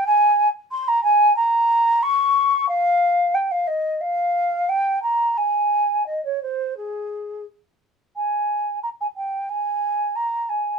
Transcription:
\new Staff \with { instrumentName = "Flute" } { \time 4/4 \key aes \major \tempo 4 = 90 aes''8. r16 c'''16 bes''16 aes''8 bes''4 des'''4 | f''4 g''16 f''16 ees''8 f''4 g''8 bes''8 | aes''4 ees''16 des''16 c''8 aes'4 r4 | aes''4 bes''16 aes''16 g''8 aes''4 bes''8 aes''8 | }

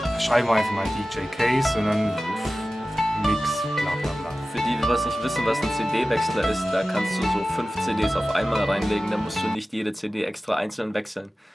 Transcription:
<<
  \new Staff \with { instrumentName = "Clean electric guitar" } { \time 6/8 \key a \major \tempo 4. = 75 e''4 b'8 a'4 a'8 | e''4 b'8 a'4 a'8 | d''4 b'8 a'4 a'8 | d''4 b'8 a'4 a'8 |
e''4 b'8 a'4 a'8 | e''4 b'8 a'4 a'8 | }
  \new Staff \with { instrumentName = "Fingered electric bass" } { \clef bass \time 6/8 \key a \major a,,8 r16 a,8 a,8 r16 gis,,16 r16 a,,16 a,,16 | e,8 r16 e,8 a,4 gis,,16 a,,8 | d,8 r16 d8 d8 r16 cis,16 r16 d,16 d,16 | a,,8 r16 a,,8 d4 cis,16 e,8 |
fis,8 r16 fis8 fis8 r16 e,16 r16 fis,16 fis,16 | cis,8 r16 cis,8 fis4 e,16 fis,8 | }
  \new DrumStaff \with { instrumentName = "Drums" } \drummode { \time 6/8 <cymc bd>8 cymr8 cymr8 <bd cymr sn>8 cymr8 cymr8 | <bd cymr>8 cymr8 cymr8 <bd cymr sn>8 cymr8 cymr8 | <cymc bd>8 cymr8 cymr8 <bd cymr sn>8 cymr8 cymr8 | <bd cymr>8 cymr8 cymr8 <bd cymr sn>8 cymr8 sn16 sn16 |
<cymc bd>8 cymr8 cymr8 <bd cymr sn>8 cymr8 cymr8 | <bd cymr>8 cymr8 cymr8 <bd cymr sn>8 cymr8 cymr8 | }
>>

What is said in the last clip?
Schreiben wir einfach mal DJ Case und dann pff, Mix, bla bla bla. Für die, die was nicht wissen, was ein CD-Wechsler ist, da kannst du so fünf CDs auf einmal reinlegen, da musst du nicht jede CD extra einzeln wechseln.